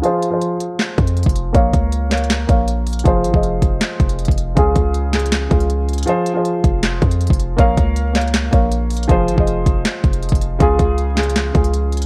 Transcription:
0.02 F3 F4 G#4 C5, closed hi-hat
0.23 closed hi-hat
0.30 F3 F4 G#4 C5
0.41 closed hi-hat
0.60 closed hi-hat
0.79 snare, clap, closed hi-hat
0.98 F2, kick, closed hi-hat
1.07 closed hi-hat
1.17 closed hi-hat
1.23 F1, kick, closed hi-hat
1.29 closed hi-hat
1.36 closed hi-hat
1.53 A#1 A#3 A#4 C#5 F5, kick, closed hi-hat
1.74 C#2, kick, closed hi-hat
1.92 closed hi-hat
2.10 A#3 A#4 C#5 F5, snare, clap, closed hi-hat
2.18 closed hi-hat
2.24 closed hi-hat
2.30 snare, clap, closed hi-hat
2.47 A#1 A#3 A#4 C#5 F5, kick, closed hi-hat
2.68 closed hi-hat
2.87 closed hi-hat, open hi-hat
2.93 closed hi-hat
2.99 closed hi-hat
3.04 F1 F3 F4 G#4 C5, kick, closed hi-hat
3.24 G#1, closed hi-hat
3.32 F1 F3 F4 G#4 D#5, kick
3.43 closed hi-hat
3.62 F1, kick, closed hi-hat
3.81 snare, clap, closed hi-hat
4.00 F1, kick, closed hi-hat
4.09 closed hi-hat
4.19 closed hi-hat
4.25 F1, kick, closed hi-hat
4.31 closed hi-hat
4.38 closed hi-hat
4.55 C#2 C#3 C#4 F4 G#4, kick, closed hi-hat
4.75 C#2, kick, closed hi-hat
4.94 closed hi-hat
5.11 C#3 C#4 F4 G#4, snare, clap, closed hi-hat
5.19 closed hi-hat
5.26 closed hi-hat
5.32 snare, clap, closed hi-hat
5.49 C#2 C#3 C#4 F4 G#4, kick, closed hi-hat
5.60 closed hi-hat
5.70 closed hi-hat
5.89 closed hi-hat
5.93 closed hi-hat
5.98 closed hi-hat
6.03 F3, closed hi-hat
6.07 F4 G#4 C5, closed hi-hat
6.26 closed hi-hat
6.34 F3 F4 G#4 C5
6.45 closed hi-hat
6.64 F1, kick, closed hi-hat
6.83 snare, clap, closed hi-hat
7.02 F2, kick, closed hi-hat
7.11 closed hi-hat
7.21 closed hi-hat
7.27 F1, kick, closed hi-hat
7.33 closed hi-hat
7.40 closed hi-hat
7.57 A#1 A#3 A#4 C#5 F5, kick, closed hi-hat
7.77 C#2, kick, closed hi-hat
7.96 closed hi-hat
8.13 A#3 A#4 C#5 F5, snare, clap, closed hi-hat
8.21 closed hi-hat
8.28 closed hi-hat
8.34 snare, clap, closed hi-hat
8.51 A#1 A#3 A#4 C#5 F5, kick, closed hi-hat
8.72 closed hi-hat
8.91 closed hi-hat, open hi-hat
8.97 closed hi-hat
9.03 closed hi-hat
9.08 F1 F3 F4 G#4 C5, kick, closed hi-hat
9.28 G#1, closed hi-hat
9.36 F1 F3 F4 G#4 D#5, kick
9.47 closed hi-hat
9.66 F1, kick, closed hi-hat
9.85 snare, clap, closed hi-hat
10.04 F1, kick, closed hi-hat
10.13 closed hi-hat
10.23 closed hi-hat
10.29 F1, kick, closed hi-hat
10.35 closed hi-hat
10.41 closed hi-hat
10.59 C#2 C#3 C#4 F4 G#4, kick, closed hi-hat
10.79 C#2, kick, closed hi-hat
10.98 closed hi-hat
11.15 C#3 C#4 F4 G#4, snare, clap, closed hi-hat
11.23 closed hi-hat
11.30 closed hi-hat
11.36 snare, clap, closed hi-hat
11.53 C#2 C#3 C#4 F4 G#4, kick, closed hi-hat
11.64 closed hi-hat
11.74 closed hi-hat
11.92 closed hi-hat
11.97 closed hi-hat
12.02 closed hi-hat

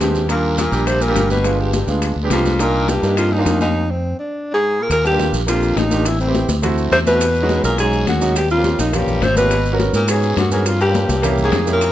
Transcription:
Already playing: G#3 C4 D4 G4
0.00 D#2 G2 G4, high bongo, low bongo, high conga, short guiro, maracas
0.15 high bongo, high conga, short guiro, maracas
0.28 A#2 G3 A#3 D4 F4 A#4, high bongo, high conga, long guiro, maracas
0.44 high conga
0.58 A#2 A#4, high bongo, high conga, short guiro, maracas
0.71 A#1 G3 A#3 D4 G4, high conga, short guiro, maracas
0.87 C3 C5, high bongo, high conga, long guiro, maracas
1.01 A#2 A#4, high conga, maracas
1.07 G3 A#3 D4 G4
1.15 G1, high bongo, low bongo, high conga, short guiro, maracas
1.30 B2 B4, high conga, short guiro, maracas
1.43 G#3 B3 D4 F4, high bongo, high conga, long guiro, maracas
1.59 G2 G4, high bongo, high conga
1.73 G2 G4, high bongo, high conga, short guiro, maracas
1.87 D2 G#3 B3 D4 F4, high bongo, high conga, short guiro, maracas
2.02 high bongo, high conga, long guiro, maracas
2.16 D2, high conga
2.23 G#3 B3 D4 G4
2.30 C2 F2 F4, high bongo, low bongo, high conga, short guiro, maracas
2.45 high bongo, high conga, short guiro, maracas
2.59 A#2 A#3 D4 D#4 F4 A#4, high bongo, high conga, long guiro, maracas
2.74 high conga
2.88 G2 G4, high bongo, high conga, short guiro, maracas
3.02 G2 A#3 D4 D#4 G4, high conga, short guiro, maracas
3.17 F2 F4, high bongo, high conga, long guiro, maracas
3.31 D#2 D#4, high conga
3.38 A#3 D4 D#4 F4
3.46 F2, high bongo, low bongo, high conga, short guiro, maracas
3.60 D#2 D#4, high conga, short guiro, maracas
3.91 C4
4.19 D4
4.53 G#2 G#4
4.81 A#2 A#4
4.90 D#2 A#2 A#4, high bongo, high conga, long guiro, maracas
5.04 G2 G4, high bongo, high conga, maracas
5.11 A#3 D4 F4 G4
5.19 high bongo, high conga, short guiro, maracas
5.33 A#1, high bongo, high conga, short guiro, maracas
5.47 F2 A#3 D4 F4 G4, high bongo, high conga, long guiro, maracas
5.62 high bongo, high conga, maracas
5.76 A1 D#2 D#4, high bongo, low bongo, high conga, short guiro, maracas
5.90 A#3 D4 F4 G4, high conga, short guiro, maracas
6.05 E2 E4, high bongo, long guiro, maracas
6.19 C2 C4, high bongo, high conga, maracas
6.26 B3 C4 E4 G4
6.35 high bongo, high conga, short guiro, maracas
6.48 D2, high bongo, high conga, short guiro, maracas
6.62 A3 C4 E4 F#4, high bongo, high conga, low conga, long guiro, maracas
6.78 high bongo, high conga, maracas
6.92 E2 C3 C5, high bongo, low bongo, high conga, short guiro, maracas
7.06 B2 A3 C4 E4 F#4 B4, high conga, short guiro, maracas
7.21 high bongo, long guiro, maracas
7.35 high bongo, high conga, maracas
7.42 G#3 C#4 D#4 F#4
7.49 high bongo, high conga, short guiro, maracas
7.64 B1 A#2 A#4, high bongo, high conga, short guiro, maracas
7.78 G#2 G#3 C#4 D#4 F#4 G#4, high bongo, high conga, long guiro, maracas
7.93 high bongo, high conga, maracas
8.07 D#2 F#2 F#4, high bongo, low bongo, high conga, short guiro, maracas
8.20 G#3 C#4 D#4 F#4, high conga, short guiro, maracas
8.36 G2 G4, high bongo, high conga, long guiro, maracas
8.50 F2 F4, high bongo, high conga, maracas
8.57 A#3 C#4 F4 G4
8.64 high bongo, high conga, short guiro, maracas
8.79 A#1 D#2 D#4, high bongo, high conga, short guiro, maracas
8.92 G2 A#3 C#4 F4 G4, high bongo, high conga, low conga, long guiro, maracas
9.07 A#1, high bongo, high conga, low conga, maracas
9.21 G#1 C3 C5, high bongo, low bongo, high conga, short guiro, maracas
9.36 B2 A#3 C#4 F4 G4 B4, high conga, short guiro, maracas
9.51 high bongo, high conga, long guiro, maracas
9.65 high bongo, high conga, maracas
9.72 B3 C#4 F#4 A#4
9.80 high bongo, high conga, short guiro, maracas
9.93 G#2 A#2 A#4, high bongo, high conga, short guiro, maracas
10.07 G#2 B3 C#4 F#4 G#4 C#5, high bongo, high conga, long guiro, maracas
10.23 high bongo, high conga, maracas
10.37 F#2 G2 F#4, high bongo, low bongo, high conga, short guiro, maracas
10.51 G#2 B3 C#4 F#4 G#4 A#4, high conga, short guiro, maracas
10.66 F2 F4, high bongo, high conga, long guiro, maracas
10.80 G2 G4, high bongo, high conga, maracas
10.87 A#3 C#4 F4 G4
10.95 high bongo, high conga, short guiro, maracas
11.09 C2, high bongo, high conga, short guiro, maracas
11.22 A#3 C#4 E4 G4, high bongo, high conga, low conga, long guiro, maracas
11.38 high bongo, high conga, low conga, maracas
11.43 G#2 G#4
11.52 F2, high bongo, low bongo, high conga, short guiro, maracas
11.66 A#3 C#4 E4 G4, high conga, short guiro, maracas
11.72 A#2 A#4
11.81 high bongo, long guiro, maracas

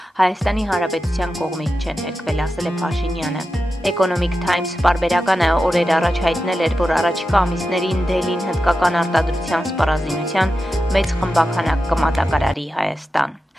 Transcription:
0.41 A#3, kick, shaker
0.59 shaker
0.72 G#4, shaker
0.90 shaker
1.04 F3, kick, shaker
1.22 shaker
1.35 F4, shaker
1.53 shaker
1.66 C#4, kick, shaker
1.84 shaker
1.97 A#3, shaker
2.15 shaker
2.28 G#4, kick, shaker
2.46 shaker
2.60 F3, shaker
2.78 shaker
2.91 F4, kick, shaker
3.09 shaker
3.22 C#4, shaker
3.40 shaker
3.54 A#3, kick, shaker
3.71 shaker
3.85 G#4, shaker
4.03 shaker
4.16 F3, kick, shaker
4.34 shaker
4.47 F4, shaker
4.65 shaker
4.79 C#4, kick, shaker
4.96 shaker
5.10 A#3, shaker
5.28 shaker
5.39 F3 A#3 D#4 G#4, kick, shaker
5.43 C5
5.59 shaker
5.72 F3, shaker
5.90 shaker
6.04 F4, kick, shaker
6.21 shaker
6.35 C4, shaker
6.53 shaker
6.66 A#3, kick, shaker
6.84 shaker
6.97 G#4, shaker
7.15 shaker
7.29 F3, kick, shaker
7.46 shaker
7.59 F3 A#3 D#4 F4 G#4 C5, shaker
7.77 shaker
7.89 F3 A#3 C4 D#4 G#4 C5, kick, shaker
8.09 shaker
8.22 A#3, shaker
8.40 shaker
8.53 G#4, kick, shaker
8.71 shaker
8.85 F3, shaker
9.02 shaker
9.16 F4, kick, shaker
9.34 shaker
9.48 D#4, shaker
9.65 C4, shaker
9.79 G#4, kick, shaker
9.95 F3 A#3 D#4 G#4 C5, shaker
10.10 F4, shaker
10.27 shaker
10.39 F3 A#3 D#4 G#4 C5, kick, shaker
10.59 shaker
10.72 A#1 G#4, shaker
10.90 shaker
11.04 F3, finger snap, kick, shaker
11.22 A#2, shaker
11.35 F4, shaker
11.53 shaker
11.66 A#1 C#4, kick, shaker
11.84 shaker
11.97 A#3, shaker
12.15 F2, finger snap, shaker
12.29 G#4, kick, shaker
12.46 shaker

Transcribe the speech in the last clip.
Հայաստանի Հանրապետության կողմից չեն հերկվել, ասել է Փաշինյանը։ Economic Times պարբերականը օրեր առաջ հայտնել էր, որ առաջիկա ամիսներին Դելին հնդկական արտադրության սպառազինության մեծ խմբականակ կմատակարարի Հայաստան։